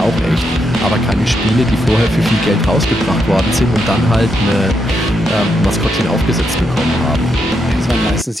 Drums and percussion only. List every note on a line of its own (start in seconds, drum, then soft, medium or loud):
0.18 kick medium
0.37 kick loud
0.37 open hi-hat medium
0.56 kick loud
0.75 snare loud
0.75 open hi-hat medium
1.11 kick loud
1.11 open hi-hat medium
1.31 kick medium
1.49 snare loud
1.49 open hi-hat medium
1.68 kick medium
1.87 kick loud
1.87 open hi-hat medium
2.07 kick medium
2.26 snare loud
2.26 open hi-hat medium
2.64 kick loud
2.64 open hi-hat medium
2.83 kick medium
3.01 snare loud
3.01 open hi-hat medium
3.20 kick medium
3.39 kick loud
3.39 open hi-hat medium
3.58 kick loud
3.76 snare loud
3.76 open hi-hat medium
4.14 kick loud
4.14 open hi-hat medium
4.33 kick medium
4.52 snare loud
4.52 open hi-hat medium
4.71 kick medium
4.89 kick loud
4.89 open hi-hat medium
5.08 kick medium
5.26 snare loud
5.26 open hi-hat medium
5.64 kick loud
5.64 open hi-hat medium
5.83 kick medium
6.01 snare loud
6.01 open hi-hat medium
6.21 kick medium
6.39 kick loud
6.39 open hi-hat medium
6.59 kick loud
6.77 snare loud
6.77 open hi-hat medium
7.15 kick loud
7.15 open hi-hat medium
7.34 kick medium
7.52 snare loud
7.52 open hi-hat medium
7.72 kick medium
7.89 kick loud
7.89 open hi-hat medium
8.09 kick medium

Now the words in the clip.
auch echt, aber keine Spiele, die vorher für viel Geld rausgebracht worden sind und dann halt eine ähm, Maskottchen aufgesetzt bekommen haben. Ja, das waren meistens